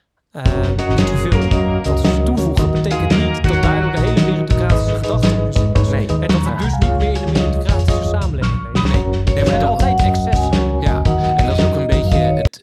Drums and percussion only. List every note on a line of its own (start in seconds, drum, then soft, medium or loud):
0.46 kick medium
0.46 closed hi-hat medium
0.63 snare soft
0.79 closed hi-hat medium
0.89 snare soft
0.98 snare medium
0.98 closed hi-hat medium
1.32 kick medium
1.32 closed hi-hat medium
1.41 closed hi-hat soft
1.51 kick medium
1.51 closed hi-hat medium
1.84 closed hi-hat medium
2.04 snare loud
2.04 closed hi-hat medium
2.37 closed hi-hat medium
2.57 kick medium
2.57 closed hi-hat medium
2.75 snare soft
2.91 closed hi-hat medium
3.10 snare medium
3.10 closed hi-hat medium
3.44 kick medium
3.44 closed hi-hat medium
3.53 closed hi-hat soft
3.63 kick medium
3.63 closed hi-hat medium
3.97 closed hi-hat medium
4.07 closed hi-hat soft
4.17 snare loud
4.17 closed hi-hat medium
4.50 kick medium
4.50 closed hi-hat medium
4.70 kick medium
4.70 closed hi-hat medium
4.87 snare soft
5.03 closed hi-hat medium
5.23 snare medium
5.23 closed hi-hat medium
5.56 kick medium
5.56 closed hi-hat medium
5.76 kick medium
5.76 closed hi-hat medium
6.09 closed hi-hat medium
6.29 snare loud
6.29 closed hi-hat medium
6.62 closed hi-hat medium
6.82 kick loud
6.82 closed hi-hat medium
6.99 snare soft
7.15 closed hi-hat medium
7.26 snare soft
7.35 snare medium
7.35 closed hi-hat medium
7.69 kick medium
7.69 closed hi-hat medium
7.79 closed hi-hat soft
7.88 kick medium
7.88 closed hi-hat medium
8.21 closed hi-hat medium
8.42 snare medium
8.75 snare medium
8.85 snare medium
8.94 kick medium
8.94 closed hi-hat medium
9.12 snare soft
9.27 kick medium
9.27 closed hi-hat medium
9.38 snare soft
9.46 snare medium
9.46 closed hi-hat medium
9.80 kick medium
9.80 closed hi-hat medium
9.99 kick medium
9.99 closed hi-hat medium
10.32 kick medium
10.32 closed hi-hat medium
10.43 closed hi-hat soft
10.53 snare medium
10.53 closed hi-hat medium
10.86 kick medium
10.86 closed hi-hat medium
11.05 kick medium
11.05 closed hi-hat medium
11.23 snare soft
11.39 kick medium
11.39 closed hi-hat medium
11.49 snare soft
11.58 snare medium
11.58 closed hi-hat medium
11.92 kick medium
11.92 closed hi-hat medium
12.12 kick medium
12.12 closed hi-hat medium